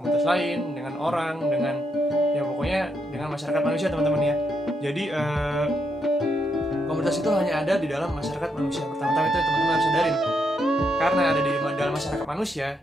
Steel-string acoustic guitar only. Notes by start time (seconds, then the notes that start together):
0.04 E3 D4 G#4
0.37 G#4
0.56 B3
0.89 G#4
1.07 B2
1.41 D4
1.59 B3 G#4
1.93 D4
2.10 E3 D4 G#4
2.44 G#4
2.60 B3
2.95 G#4
3.13 B2
3.47 D4
3.64 B3 G#4
3.97 D4
4.15 E3 D4 G#4
4.49 G#4
4.67 B3
4.99 G#4
5.18 B2
5.51 D4
5.68 B3 G#4
6.02 D4
6.20 A2 C#4 E4 G4
6.53 E4
6.71 C#3
7.02 D3
7.22 E3 D4 G#4
7.53 G#4
7.72 B3
8.04 G#4
8.22 A2 A4
8.57 C#4
8.74 E3 A4
9.07 C#4
9.25 A2
9.56 E4
9.75 E3 A4
10.08 E4
10.25 A2 A4
10.59 C#4
10.78 E3 A4
11.12 C#4
11.28 A2
11.61 E4
11.80 E3 F#4
11.95 A4
12.12 E4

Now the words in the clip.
komunitas lain dengan orang dengan ya pokoknya dengan masyarakat manusia teman-teman ya. Jadi uh, komunitas itu hanya ada di dalam masyarakat manusia. Pertama-tama itu teman-teman harus sadarin karena ada di dalam masyarakat manusia